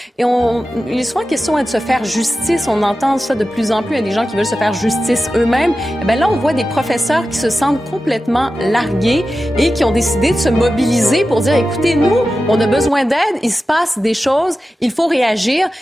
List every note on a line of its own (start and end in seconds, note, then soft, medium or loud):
0.40 0.82 D#2 soft
0.40 0.63 G3 soft
0.40 0.63 D#4 soft
0.40 0.64 A#4 soft
0.40 0.48 G5 medium
0.65 0.90 A#3 soft
0.65 0.90 G4 soft
0.65 0.90 D#5 soft
0.65 0.73 F5 medium
0.90 1.32 D#2 soft
0.90 1.15 G3 soft
0.90 1.15 D#4 soft
0.90 1.15 A#4 soft
0.90 0.98 D#5 soft
1.15 1.40 A#3 soft
1.15 1.40 G4 soft
1.15 1.39 C5 medium
1.15 1.40 D#5 soft
1.39 1.81 D2 soft
1.39 1.62 G#3 soft
1.39 1.63 F4 soft
1.39 1.63 A#4 soft
1.39 1.89 D5 soft
1.64 1.89 A#3 soft
1.64 1.89 D4 soft
1.64 1.89 G#4 soft
1.64 1.89 D5 soft
1.89 2.30 D2 soft
1.89 2.14 G#3 soft
1.89 2.14 F4 soft
1.89 2.14 A#4 soft
1.89 1.97 F5 medium
2.13 2.38 A#3 soft
2.13 2.38 D4 soft
2.13 2.38 G#4 soft
2.13 2.38 D5 soft
2.13 2.21 A#5 medium
2.37 2.79 D#2 soft
2.37 2.79 D#2 medium
2.37 2.61 G3 soft
2.37 2.61 D#4 soft
2.37 2.61 A#4 soft
2.37 2.62 G5 medium
2.62 2.87 A#3 soft
2.62 2.87 G4 soft
2.62 2.87 D#5 soft
2.62 2.87 F5 medium
2.86 3.27 D#2 soft
2.86 3.11 G3 soft
2.86 3.12 D#4 soft
2.86 3.11 A#4 soft
2.86 3.11 D#5 medium
3.10 3.35 A#3 soft
3.10 3.35 G4 soft
3.10 3.35 C5 medium
3.10 3.35 D#5 soft
3.35 3.76 G1 soft
3.35 3.76 G2 medium
3.35 3.58 G3 soft
3.35 3.58 D#4 soft
3.35 3.58 A#4 soft
3.35 3.84 D5 medium
3.59 3.84 A#3 soft
3.59 3.84 G4 soft
3.59 3.84 D#5 soft
3.83 4.24 G2 medium
3.83 4.08 G3 soft
3.83 4.08 D#4 soft
3.83 4.08 A#4 soft
3.83 4.08 D#5 medium
4.07 4.32 A#3 soft
4.07 4.32 G4 soft
4.07 4.32 D#5 soft
4.07 4.32 G5 medium
4.32 4.78 G#1 soft
4.32 4.78 G#2 medium
4.32 4.78 G#3 soft
4.32 4.40 D#4 soft
4.32 4.78 D#4 soft
4.32 4.78 B4 soft
4.32 4.56 A#5 medium
4.56 4.81 F4 soft
4.56 4.81 G#5 medium
4.80 5.27 D#2 soft
4.80 5.30 D#2 medium
4.80 5.29 A#3 soft
4.80 5.29 D#4 soft
4.80 5.30 G4 soft
4.80 5.28 A#4 soft
4.80 5.05 G5 medium
5.06 5.30 D#5 medium
5.29 5.78 D2 medium
5.29 5.76 D2 soft
5.29 5.78 A#3 soft
5.29 5.80 F4 soft
5.29 5.78 G#4 medium
5.29 5.78 A#4 medium
5.29 5.54 A#5 medium
5.55 5.79 G#5 medium
5.79 6.28 D#2 medium
5.79 6.25 D#2 medium
5.79 6.28 A#3 medium
5.79 6.27 D#4 medium
5.79 6.29 G4 medium
5.79 6.28 A#4 soft
5.79 6.04 G5 medium
6.04 6.28 D#5 medium
6.28 6.75 G#1 medium
6.28 6.79 G#2 medium
6.28 6.78 G#3 soft
6.28 6.78 D#4 soft
6.28 6.79 D#4 medium
6.28 6.79 C5 medium
6.28 6.37 G#5 medium
6.54 6.78 G5 medium
6.79 7.26 A#1 soft
6.79 7.30 A#2 medium
6.79 7.29 G#3 soft
6.79 7.28 A#3 soft
6.79 7.29 D4 soft
6.79 7.28 A#4 soft
6.79 7.30 F5 medium
7.29 7.77 D#2 soft
7.29 8.10 D#3 soft
7.29 8.10 G3 soft
7.29 8.10 A#3 soft
7.29 8.11 D#4 soft
7.29 8.10 A#4 soft
7.29 8.05 D#5 medium
8.32 8.73 D#2 medium
8.32 8.55 G4 medium
8.32 10.25 A#4 medium
8.32 8.58 G5 medium
8.56 8.65 A#3 soft
8.56 8.68 A#3 medium
8.56 8.81 F4 medium
8.56 8.65 G4 soft
8.56 8.68 A#4 medium
8.56 8.68 D#5 soft
8.56 8.83 F5 medium
8.81 9.22 A#1 medium
8.81 9.06 D#4 medium
8.81 9.08 D#5 medium
9.05 9.14 A#3 soft
9.05 9.17 A#3 soft
9.05 9.30 C4 medium
9.05 9.14 G4 soft
9.05 9.17 A#4 medium
9.05 9.33 C5 medium
9.05 9.17 D#5 medium
9.30 9.72 D2 medium
9.30 9.80 D4 medium
9.30 9.81 D5 medium
9.55 9.67 G#3 medium
9.55 9.64 A#3 medium
9.55 9.64 G#4 medium
9.55 9.67 A#4 medium
9.55 9.67 F5 soft
9.80 10.21 D2 medium
9.80 10.05 F4 medium
9.80 10.04 F5 medium
10.04 10.17 G#3 medium
10.04 10.13 A#3 medium
10.04 10.13 G#4 medium
10.04 10.29 A#4 medium
10.04 10.17 A#4 medium
10.04 10.16 F5 medium
10.04 10.29 A#5 medium
10.29 10.70 D#2 medium
10.29 10.99 D#3 medium
10.29 10.54 G4 medium
10.29 10.78 G4 medium
10.29 10.36 G5 medium
10.53 10.66 G3 medium
10.53 10.62 A#3 medium
10.53 10.78 F4 medium
10.53 10.62 G4 medium
10.53 10.65 A#4 medium
10.53 10.66 D#5 medium
10.53 10.80 F5 medium
10.78 11.19 A#1 medium
10.78 10.86 D#4 medium
10.78 11.27 C5 medium
10.78 11.04 D#5 medium
11.02 11.14 G3 medium
11.02 11.11 A#3 medium
11.02 11.11 C4 medium
11.02 11.11 G4 medium
11.02 11.14 A#4 medium
11.02 11.26 C5 medium
11.02 11.14 D#5 medium
11.27 11.68 G1 medium
11.27 11.51 D4 medium
11.27 12.25 A#4 medium
11.27 11.33 D5 medium
11.51 11.60 A#3 medium
11.51 11.63 A#3 medium
11.51 11.76 F4 medium
11.51 11.60 G4 medium
11.51 11.63 A#4 medium
11.51 11.63 D#5 medium
11.51 11.58 F5 medium
11.76 12.17 G1 medium
11.76 12.00 D#4 medium
11.76 12.02 D#5 medium
11.99 12.08 A#3 medium
11.99 12.12 A#3 medium
11.99 12.08 G4 medium
11.99 12.08 G4 loud
11.99 12.12 A#4 medium
11.99 12.12 D#5 medium
11.99 12.24 G5 medium
12.24 12.70 G#1 medium
12.24 12.36 G#3 medium
12.24 12.70 B3 medium
12.24 12.70 G#4 medium
12.24 12.73 G#4 medium
12.24 12.36 G#4 medium
12.24 12.33 A#4 loud
12.24 12.37 B4 medium
12.24 12.31 A#5 medium
12.37 12.49 B3 medium
12.37 12.49 B4 medium
12.37 12.49 D#5 medium
12.49 12.62 G#3 medium
12.49 12.73 G#4 medium
12.49 12.62 G#4 medium
12.49 12.61 B4 medium
12.49 12.73 G#5 medium
12.61 12.73 B3 medium
12.61 12.73 B4 medium
12.61 12.73 D#5 medium
12.73 12.89 D#2 medium
12.73 12.85 G3 medium
12.73 12.89 A#3 medium
12.73 12.89 G4 medium
12.73 12.89 A#4 medium
12.73 12.85 A#4 medium
12.73 12.84 G5 medium
12.73 12.80 G5 medium
12.85 12.89 A#3 medium
12.85 12.89 G4 medium
12.85 12.89 D#5 medium